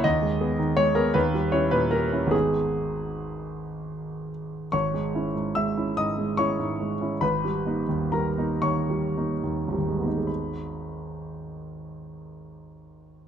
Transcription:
0.04 D#2 D#5
0.22 G#3
0.41 B3 G#4
0.58 D#3
0.77 G#3 C#5
0.95 B3 G#4 A#4
1.14 D#2 B4
1.34 G3
1.52 C#4 E4 C#5
1.71 A#2 B4
1.91 G3 A#4
2.12 C#4 E4
2.27 G#1 G#3 B3 D#4
2.31 G#4
4.72 G#1 C#5 C#6
4.94 G#3
5.15 C#4 E4
5.35 G#2
5.55 G#3 E5 E6
5.77 C#4 E4
5.97 G#2 D#5 D#6
6.18 G#3
6.37 C#4 E4 C#5 C#6
6.59 G#2
6.80 G#3
7.01 C#4 E4
7.21 G#1 B4 B5
7.45 G3
7.66 A#3 D#4
7.89 D#2
8.12 G3 A#4 A#5
8.38 A#3 D#4
8.62 D#2 C#5 C#6
8.90 G3
9.17 A#3 D#4
9.44 D#2
9.68 G#1
9.73 G3
9.78 D#2
9.88 G#3
9.98 A#3 B3
10.02 D#4
10.08 D#4
10.18 G#4
10.27 B5

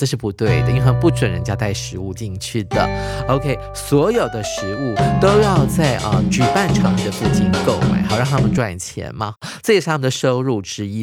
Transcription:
0.46 B1 F#4 B4 D5
2.71 G1 G4 A4 D5
4.14 F#5
4.44 E5
4.57 D5
4.96 C#2 F4 G#4, kick, closed hi-hat
5.00 C#5
5.27 cross-stick, closed hi-hat
5.42 closed hi-hat
5.56 kick, closed hi-hat
5.83 closed hi-hat
5.99 closed hi-hat
6.12 kick, closed hi-hat
6.39 F4 G#4 D#5, cross-stick, closed hi-hat
6.56 closed hi-hat
6.69 kick, closed hi-hat
6.84 cross-stick
6.97 closed hi-hat
7.11 closed hi-hat
7.21 F#2 F#4 A#4, kick, closed hi-hat
7.26 C#5
7.53 cross-stick, closed hi-hat
7.68 closed hi-hat
7.81 kick, cross-stick, closed hi-hat
8.09 closed hi-hat
8.25 closed hi-hat
8.37 kick, closed hi-hat

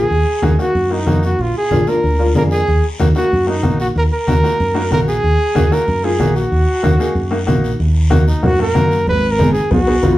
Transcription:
Already playing: G#4
0.11 D#2, high conga, long guiro
0.42 D#2 A#3 D#4 F#4, high conga, short guiro
0.59 A#3 D#4 F#4, short guiro
0.74 F#2, high conga, long guiro
0.90 A#3 D#4 F#4
1.06 F2 A#3 D#4 F#4, high conga, short guiro
1.23 F#4, short guiro
1.39 A#1 F4, high conga, long guiro
1.57 G#4
1.71 A#1 A#3 D4 F4, high conga, short guiro
1.87 A#3 D4 F4 A#4, short guiro
2.03 D2, high conga, long guiro
2.19 A#3 D4 F4
2.35 F2 A#3 D4 G#4 A#4, high conga, short guiro
2.51 G#4, short guiro
2.68 D#2, high conga, long guiro
2.99 D#2 A#3 D#4 F#4, high conga, short guiro
3.15 A#3 D#4 F#4, short guiro
3.32 F#2, high conga, long guiro
3.47 A#3 D#4 F#4
3.63 A#1 A#3 D#4 F#4, high conga, short guiro
3.80 F#4, short guiro
3.95 D#2 A#4, high conga, long guiro
4.13 A#4
4.27 D#2 A#3 D#4 F#4, high conga, short guiro
4.43 A#3 D#4 F#4, short guiro
4.60 F#2, high conga, long guiro
4.74 A#3 D#4 F#4
4.91 A#1 A#3 D#4 F#4 A#4, high conga, short guiro
5.08 G#4, short guiro
5.23 D#2, high conga, long guiro
5.55 D#2 A#3 D#4 F#4, high conga, short guiro
5.71 A#3 D#4 F#4 A#4, short guiro
5.88 F#2, high conga, long guiro
6.03 A#3 D#4 F4 G#4
6.19 A#1 A#3 D#4 F#4, high conga, short guiro
6.36 F#4, short guiro
6.52 D#2, high conga, long guiro
6.83 D#2 A#3 D#4 F#4, high conga, short guiro
6.99 A#3 D#4 G#4, short guiro
7.15 F#2, high conga, long guiro
7.31 A#3 D#4 F#4
7.47 A#1 A#3 D#4 F#4, high conga, short guiro
7.64 short guiro
7.80 D#2, high conga, long guiro
8.10 A#3 D#4 F#4, high conga, short guiro
8.28 D#4, short guiro
8.43 F#2 A#3 D#4 F#4, high conga, low conga, long guiro
8.59 A#3 D#4 F#4 A#4
8.74 F#2 A#3 D#4 F#4, high conga, short guiro
8.91 short guiro
9.07 G#1 B4, high conga, low conga, long guiro
9.31 A#4
9.39 B3 D#4 G#4, high conga, short guiro
9.53 G#4, short guiro
9.71 B1 B3 D#4 F#4 G#4, high conga, low conga, long guiro
9.87 B3 D#4 G#4
10.03 B1 B3 D#4 F4, high conga, short guiro

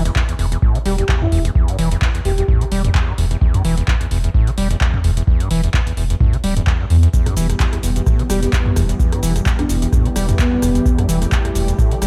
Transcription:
0.05 E2, closed hi-hat
0.16 E2, kick, clap
0.29 E2, closed hi-hat
0.39 E1 E2, open hi-hat
0.52 E2, closed hi-hat
0.62 A2, kick
0.75 D3, closed hi-hat
0.86 E1 G3 G4, open hi-hat
0.98 E2 G4, closed hi-hat
1.09 E2, kick, clap
1.22 G2 E4, mid tom
1.32 E1 E2 E4, open hi-hat
1.45 E2, closed hi-hat
1.55 E2, kick
1.68 G2, closed hi-hat
1.79 E1 E3, open hi-hat
1.92 E2, closed hi-hat
2.02 E2, kick, clap
2.15 E2, closed hi-hat
2.25 E1 E2 G4, open hi-hat
2.38 E2 G4, closed hi-hat
2.48 A2, kick, mid tom
2.61 D3, closed hi-hat
2.72 E1 G3, open hi-hat
2.85 E2, closed hi-hat, mid tom
2.95 E2, kick, clap
3.08 G2
3.18 E1 E2, open hi-hat
3.31 E2, closed hi-hat
3.41 E2, kick
3.54 G2, closed hi-hat, mid tom
3.65 E1 E3, open hi-hat
3.78 E2, closed hi-hat
3.88 E2, kick, clap
4.01 E2, closed hi-hat
4.11 E1 E2, open hi-hat
4.24 E2, closed hi-hat
4.34 A2, kick
4.47 D3, closed hi-hat
4.58 E1 G3, open hi-hat
4.71 E2, closed hi-hat
4.81 E2, kick, clap
4.94 G2, mid tom
5.04 E1 E2, open hi-hat
5.17 E2, closed hi-hat
5.27 E2, kick
5.40 G2, closed hi-hat
5.51 E1 E3, open hi-hat
5.64 E2, closed hi-hat
5.74 E2, kick, clap
5.87 E2, closed hi-hat
5.97 E1 E2, open hi-hat
6.10 E2, closed hi-hat
6.20 A2, kick, mid tom
6.33 D3, closed hi-hat
6.44 D1 G3, open hi-hat
6.57 E2, closed hi-hat, mid tom
6.67 E2, kick, clap
6.80 G2
6.90 E2, open hi-hat
7.03 E2, closed hi-hat
7.13 E2 E3 G3 B3 G4, kick, cabasa
7.26 G2, cross-stick, closed hi-hat, mid tom
7.37 E1 E3, open hi-hat, cabasa
7.50 E2, cross-stick, closed hi-hat, cabasa
7.60 E2, kick, clap, cabasa
7.73 E2, cross-stick, closed hi-hat
7.83 E1 E2, open hi-hat, cabasa
7.96 E2, closed hi-hat, cabasa
8.06 A2, kick, cross-stick, cabasa
8.19 D3, closed hi-hat
8.30 E1 G3 G4, cross-stick, open hi-hat, cabasa
8.43 E2 G4, closed hi-hat, cabasa
8.53 E2, kick, cross-stick, clap, cabasa
8.66 G2, mid tom
8.76 E1 E2, cross-stick, open hi-hat, cabasa
8.89 E2, closed hi-hat, cabasa
9.00 E2, kick, cabasa
9.12 G2, cross-stick, closed hi-hat
9.23 E1 E3, open hi-hat, cabasa
9.36 E2, cross-stick, closed hi-hat, cabasa
9.46 E2, kick, clap, cabasa
9.59 E2 D4, cross-stick, closed hi-hat
9.69 E1 E2, open hi-hat, cabasa
9.82 E2, closed hi-hat, cabasa
9.93 A2, kick, cross-stick, mid tom, cabasa
10.05 D3, closed hi-hat
10.16 E1 G3, cross-stick, open hi-hat, cabasa
10.29 E2, closed hi-hat, mid tom, cabasa
10.39 E2 B3, kick, cross-stick, clap, cabasa
10.52 G2
10.62 E1 E2, cross-stick, open hi-hat, cabasa
10.75 E2, closed hi-hat, cabasa
10.86 E2 A3, kick, cabasa
10.98 G2, cross-stick, closed hi-hat, mid tom
11.09 E1 E3, open hi-hat, cabasa
11.22 E2, cross-stick, closed hi-hat, cabasa
11.32 E2, kick, clap, cabasa
11.45 E2, cross-stick, closed hi-hat
11.55 E1 E2, open hi-hat, cabasa
11.68 E2, closed hi-hat, cabasa
11.79 A2, kick, cross-stick, cabasa
11.91 D3, closed hi-hat
12.02 E1 G3, cross-stick, open hi-hat, cabasa

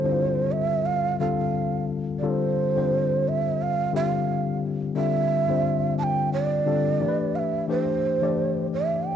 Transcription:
Already playing: D3 G3 C4 F4 A4 C5
0.04 D3 G3 C4 E4 C5
0.12 F4
0.52 E5
0.86 F5
1.20 D3 G3 C4 F4 A4 F5
2.19 D3 G3 D5
2.23 C4 F4 A4 C#5
2.30 C5
2.76 D3 G3 C4 F4 C5
3.28 E5
3.62 F5
3.93 D3 G3 C4 F4 G4 F5
4.95 D3 G3 C4 F4 A4 E5
5.48 D3 G3 C4 F4 C5
5.99 A5
6.04 G5
6.33 D5
6.66 D3 G3 C4 F4 A4
7.00 E3 A3 D4 G4 A#4
7.08 B4
7.36 E5 F5
7.68 E3 A3 D4 G4 C5
8.21 E3 A3 D4 G4 D5
8.73 E5
9.07 G5

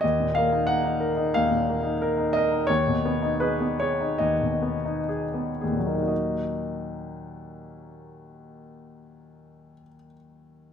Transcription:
0.01 D#2 D#5
0.20 A#2
0.35 A#3 F5
0.52 D#4
0.67 A#4 F#5
0.84 D#4
1.00 A#4
1.17 D#4
1.34 D#2 F5
1.51 A#2
1.69 A#3
1.83 D#4
2.02 A#4
2.17 D#4
2.33 A#4 D#5
2.52 D#4
2.67 D#2 C#5
2.87 B2
3.05 B3
3.22 D#4
3.40 G#4 B4
3.60 B3
3.80 G#4 C#5
4.01 D#4
4.18 D#2 D#5
4.41 B2
4.62 B3
4.85 D#4
5.09 G#4
5.34 B3
5.61 D#2 G#4
5.72 A#2
5.79 F#3
5.86 A#3 D#4
5.95 D#4
6.02 F#4
6.08 D#5

